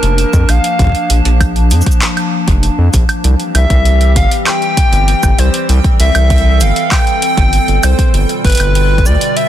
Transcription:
0.00 0.24 F1 loud
0.00 3.20 F3 medium
0.00 3.20 A#3 medium
0.00 3.20 D4 medium
0.00 0.50 A#4 loud
0.00 3.20 A5 medium
0.00 closed hi-hat medium
0.18 closed hi-hat medium
0.33 0.44 F2 loud
0.33 kick loud
0.33 closed hi-hat soft
0.33 cabasa medium
0.49 0.60 A#1 medium
0.49 1.10 F5 loud
0.49 closed hi-hat medium
0.49 high woodblock medium
0.64 closed hi-hat medium
0.79 0.90 A#1 loud
0.79 kick loud
0.79 closed hi-hat medium
0.82 kick loud
0.84 kick medium
0.87 kick medium
0.89 kick medium
0.92 kick soft
0.92 closed hi-hat soft
1.10 1.21 A#1 loud
1.10 closed hi-hat medium
1.25 1.73 A#1 medium
1.25 closed hi-hat medium
1.40 kick loud
1.40 closed hi-hat medium
1.40 high woodblock medium
1.56 closed hi-hat soft
1.71 1.82 F2 loud
1.71 closed hi-hat medium
1.71 cabasa medium
1.81 cabasa medium
1.86 kick loud
1.86 closed hi-hat medium
1.91 cabasa soft
2.02 clap loud
2.02 closed hi-hat medium
2.17 closed hi-hat soft
2.17 high woodblock medium
2.48 2.69 F1 loud
2.48 kick loud
2.48 closed hi-hat soft
2.63 closed hi-hat medium
2.78 2.89 F2 medium
2.94 3.04 A#1 medium
2.94 kick loud
2.94 closed hi-hat medium
2.94 cabasa medium
3.09 closed hi-hat medium
3.09 high woodblock medium
3.24 3.35 C2 loud
3.24 8.10 E3 medium
3.24 9.48 G3 medium
3.24 8.10 C4 medium
3.24 5.67 G4 medium
3.24 9.48 G5 medium
3.24 closed hi-hat soft
3.40 closed hi-hat soft
3.55 3.66 C2 loud
3.55 4.12 E5 loud
3.55 closed hi-hat medium
3.55 high woodblock soft
3.70 4.18 C2 medium
3.70 kick loud
3.70 closed hi-hat soft
3.85 closed hi-hat soft
4.01 closed hi-hat soft
4.16 4.27 G1 loud
4.16 4.30 F5 loud
4.16 kick loud
4.16 closed hi-hat medium
4.31 closed hi-hat medium
4.47 5.40 G5 loud
4.47 clap loud
4.47 closed hi-hat medium
4.47 high woodblock medium
4.62 closed hi-hat soft
4.77 kick loud
4.77 closed hi-hat medium
4.92 5.14 G1 loud
4.92 closed hi-hat medium
5.08 closed hi-hat soft
5.23 5.34 G1 loud
5.23 kick loud
5.23 closed hi-hat soft
5.23 cabasa medium
5.23 high woodblock soft
5.38 5.49 C2 medium
5.38 5.69 C5 medium
5.38 closed hi-hat medium
5.54 closed hi-hat soft
5.69 5.80 C2 loud
5.69 8.12 A4 medium
5.69 closed hi-hat medium
5.84 kick loud
5.84 closed hi-hat soft
6.00 6.11 C2 loud
6.00 6.63 E5 loud
6.00 closed hi-hat medium
6.15 6.62 C2 medium
6.15 closed hi-hat medium
6.15 high woodblock medium
6.30 kick loud
6.30 closed hi-hat soft
6.38 closed hi-hat soft
6.61 6.72 G1 loud
6.61 6.93 F5 loud
6.61 closed hi-hat medium
6.61 cabasa medium
6.76 closed hi-hat medium
6.92 7.85 G5 loud
6.92 kick loud
6.92 clap loud
6.92 closed hi-hat medium
6.92 high woodblock soft
6.94 high woodblock soft
6.99 high woodblock soft
7.02 high woodblock soft
7.04 closed hi-hat soft
7.04 high woodblock soft
7.22 closed hi-hat medium
7.37 7.59 G1 loud
7.37 kick loud
7.37 closed hi-hat soft
7.53 closed hi-hat medium
7.68 7.79 G1 loud
7.68 closed hi-hat soft
7.83 7.94 C2 medium
7.83 8.14 C5 medium
7.83 closed hi-hat medium
7.83 cabasa medium
7.83 high woodblock medium
7.99 kick loud
7.99 closed hi-hat medium
8.14 8.25 G1 loud
8.14 9.48 B2 medium
8.14 9.48 D3 medium
8.14 9.48 F4 medium
8.14 closed hi-hat medium
8.29 closed hi-hat soft
8.45 8.55 G1 loud
8.45 9.07 B4 loud
8.45 kick loud
8.45 closed hi-hat soft
8.47 closed hi-hat soft
8.50 closed hi-hat medium
8.52 closed hi-hat medium
8.55 closed hi-hat medium
8.57 9.07 G1 medium
8.57 closed hi-hat medium
8.60 closed hi-hat soft
8.60 high woodblock medium
8.75 closed hi-hat soft
8.98 kick loud
8.98 closed hi-hat soft
9.06 9.17 D2 loud
9.06 9.38 D5 loud
9.06 cabasa medium
9.21 closed hi-hat medium
9.36 9.48 E5 loud
9.36 closed hi-hat medium

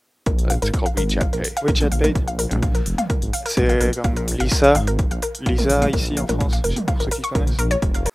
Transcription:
0.26 0.57 A#1 medium
0.26 0.38 A#4 medium
0.26 kick loud
0.26 closed hi-hat medium
0.39 closed hi-hat medium
0.50 0.62 F5 medium
0.50 open hi-hat medium
0.62 0.71 G#1 medium
0.62 0.73 A#4 medium
0.62 closed hi-hat medium
0.74 kick loud
0.74 closed hi-hat medium
0.86 0.97 F5 medium
0.86 closed hi-hat medium
0.97 1.28 G#1 medium
0.97 1.09 A#4 medium
0.97 open hi-hat medium
1.09 closed hi-hat medium
1.21 1.33 F5 medium
1.21 kick loud
1.21 closed hi-hat medium
1.33 1.41 A#1 medium
1.33 1.44 A#4 medium
1.33 closed hi-hat medium
1.44 open hi-hat loud
1.57 1.68 F5 medium
1.57 closed hi-hat medium
1.68 1.85 A#1 loud
1.68 1.80 A#4 medium
1.68 kick loud
1.68 closed hi-hat medium
1.80 closed hi-hat medium
1.80 mid tom medium
1.92 2.09 A#1 medium
1.92 2.03 F5 medium
1.92 open hi-hat loud
2.04 2.15 A#4 medium
2.04 closed hi-hat medium
2.04 mid tom medium
2.15 2.46 A#1 medium
2.15 kick loud
2.15 closed hi-hat medium
2.28 2.38 F5 medium
2.28 closed hi-hat medium
2.39 2.51 A#4 medium
2.39 open hi-hat loud
2.51 2.81 A#1 medium
2.51 closed hi-hat medium
2.51 mid tom medium
2.62 2.74 F5 medium
2.62 kick loud
2.62 closed hi-hat soft
2.75 2.86 A#4 medium
2.75 closed hi-hat medium
2.86 2.95 F1 medium
2.86 open hi-hat loud
2.98 3.09 F5 medium
2.98 closed hi-hat medium
2.98 mid tom medium
3.10 3.21 A#4 medium
3.10 kick loud
3.10 closed hi-hat medium
3.22 3.30 G#1 medium
3.22 closed hi-hat medium
3.33 3.45 F5 medium
3.33 open hi-hat loud
3.46 3.56 A#4 medium
3.46 closed hi-hat medium
3.57 3.75 A#1 medium
3.57 kick loud
3.57 closed hi-hat medium
3.57 mid tom medium
3.69 3.80 F5 medium
3.69 closed hi-hat medium
3.81 3.90 A#1 medium
3.81 3.92 A#4 medium
3.81 open hi-hat loud
3.93 closed hi-hat medium
4.04 4.35 A#1 medium
4.04 4.16 F5 medium
4.04 kick loud
4.04 closed hi-hat soft
4.16 4.27 A#4 medium
4.16 closed hi-hat medium
4.28 open hi-hat loud
4.40 4.49 G#1 medium
4.40 4.51 F5 medium
4.40 closed hi-hat medium
4.51 4.63 A#4 medium
4.51 kick loud
4.51 closed hi-hat soft
4.64 closed hi-hat soft
4.75 5.06 G#1 medium
4.75 4.87 F5 medium
4.75 open hi-hat loud
4.87 4.98 A#4 medium
4.87 closed hi-hat soft
4.99 kick loud
4.99 closed hi-hat medium
5.11 5.19 A#1 medium
5.11 5.22 F5 medium
5.11 closed hi-hat soft
5.22 5.34 A#4 medium
5.22 open hi-hat loud
5.35 closed hi-hat soft
5.46 5.64 A#1 loud
5.46 5.58 F5 medium
5.46 kick loud
5.46 closed hi-hat soft
5.58 5.69 A#4 medium
5.58 closed hi-hat soft
5.58 mid tom medium
5.70 5.87 A#1 loud
5.70 open hi-hat loud
5.82 5.93 F5 medium
5.82 closed hi-hat medium
5.82 mid tom medium
5.93 6.24 A#1 medium
5.93 6.05 A#4 medium
5.93 kick loud
5.93 closed hi-hat soft
6.05 closed hi-hat soft
6.17 6.29 F5 medium
6.17 open hi-hat loud
6.29 6.59 A#1 medium
6.29 6.40 A#4 medium
6.29 closed hi-hat medium
6.29 mid tom medium
6.41 kick loud
6.41 closed hi-hat soft
6.53 6.64 F5 medium
6.53 closed hi-hat medium
6.64 6.73 F1 medium
6.64 6.76 A#4 medium
6.64 open hi-hat loud
6.76 closed hi-hat soft
6.76 mid tom medium
6.88 6.99 F5 medium
6.88 kick loud
6.88 closed hi-hat soft
7.00 7.08 G#1 medium
7.00 7.10 A#4 medium
7.00 closed hi-hat soft
7.11 7.17 A#4 medium
7.11 open hi-hat loud
7.24 7.34 C#6 medium
7.24 closed hi-hat soft
7.35 7.52 A#1 loud
7.35 7.44 A#4 medium
7.35 kick loud
7.35 closed hi-hat soft
7.35 mid tom medium
7.47 closed hi-hat medium
7.59 7.76 A#1 medium
7.59 7.64 A#4 loud
7.59 open hi-hat loud
7.71 7.76 C#5 medium
7.71 closed hi-hat soft
7.82 8.10 F1 loud
7.82 kick loud
7.82 closed hi-hat medium
7.94 8.05 F5 medium
7.94 closed hi-hat medium
8.06 8.10 A#4 medium
8.06 open hi-hat loud

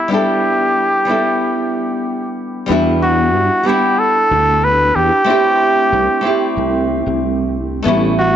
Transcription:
0.00 0.12 E4 medium
0.08 1.03 G3 medium
0.08 1.04 B3 medium
0.08 1.04 D4 medium
0.12 1.05 E4 medium
0.12 2.34 G4 medium
0.12 1.06 A4 medium
1.05 2.64 G3 medium
1.05 2.65 B3 medium
1.05 2.66 D4 medium
1.09 2.66 E4 medium
1.09 2.67 A4 medium
2.66 3.34 E2 loud
2.66 3.61 G3 medium
2.66 3.62 B3 medium
2.66 3.62 D4 medium
2.70 3.63 E4 medium
2.70 3.64 F#4 loud
3.02 3.68 F#4 medium
3.34 3.48 G2 loud
3.63 5.22 G3 medium
3.63 5.23 B3 medium
3.63 5.24 D4 medium
3.63 4.01 G4 medium
3.68 5.25 E4 medium
3.68 5.25 F#5 medium
3.99 4.66 A4 loud
4.31 4.90 D2 medium
4.64 4.97 B4 loud
4.95 5.09 E2 medium
4.95 6.89 G4 loud
5.24 6.19 A3 medium
5.24 6.20 C4 medium
5.24 6.21 D4 medium
5.29 6.21 E4 medium
5.29 6.22 G4 loud
5.92 6.06 C2 loud
6.21 7.80 A3 medium
6.21 7.81 C4 medium
6.21 7.82 D4 medium
6.25 7.83 E4 medium
6.25 7.83 G4 medium
6.57 7.00 C2 medium
7.06 7.80 C2 medium
7.82 8.36 A1 loud
7.82 8.36 A3 medium
7.82 8.36 B3 medium
7.82 8.36 C#4 medium
7.87 8.36 G3 loud
7.87 8.36 E4 medium
8.18 8.36 F#4 medium

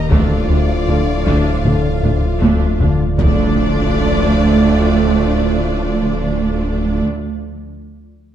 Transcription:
0.00 0.13 D#1 medium
0.00 0.11 D#5 medium
0.10 3.18 D1 medium
0.10 0.34 D2 loud
0.10 0.19 D2 medium
0.10 2.87 A2 medium
0.10 2.83 F3 medium
0.10 3.18 F3 medium
0.10 2.87 A3 medium
0.10 0.47 A3 medium
0.10 3.18 A3 medium
0.10 2.83 D4 medium
0.10 0.47 D4 medium
0.10 2.95 F4 medium
0.10 3.18 F4 medium
0.10 2.42 D5 loud
0.10 3.18 D5 medium
0.10 2.99 F5 medium
0.10 taiko loud
0.49 0.57 D2 medium
0.49 0.73 D2 medium
0.49 0.58 D2 medium
0.49 0.58 A3 medium
0.49 0.58 D4 medium
0.87 0.95 D2 medium
0.87 0.96 D2 medium
0.87 1.11 D3 medium
0.87 0.96 A3 medium
0.87 0.96 D4 soft
1.26 1.34 D2 medium
1.26 1.50 D2 loud
1.26 1.34 D2 medium
1.26 1.63 A3 medium
1.26 1.63 D4 medium
1.26 taiko medium
1.64 1.72 D2 medium
1.64 1.73 D2 medium
1.64 1.88 D3 medium
1.64 1.73 A3 soft
1.64 1.73 D4 medium
1.64 taiko low-mid medium
2.03 2.11 D2 soft
2.03 2.26 D2 medium
2.03 2.11 D2 soft
2.03 2.11 A3 medium
2.03 2.11 D4 medium
2.03 taiko low-mid medium
2.41 2.49 D2 medium
2.41 2.50 D2 medium
2.41 2.65 D2 loud
2.41 2.78 A3 medium
2.41 2.78 D4 medium
2.41 taiko high medium
2.80 2.88 D2 medium
2.80 2.89 D2 medium
2.80 3.04 D3 medium
2.80 2.88 A3 medium
2.80 2.88 D4 medium
2.80 taiko low medium
3.18 7.03 D1 medium
3.18 7.03 D2 medium
3.18 7.03 A2 medium
3.18 7.03 F3 medium
3.18 7.03 A3 medium
3.18 7.03 D4 medium
3.18 7.03 F4 medium
3.18 7.02 D5 loud
3.18 7.03 D5 medium
3.18 taiko loud
3.18 impact medium

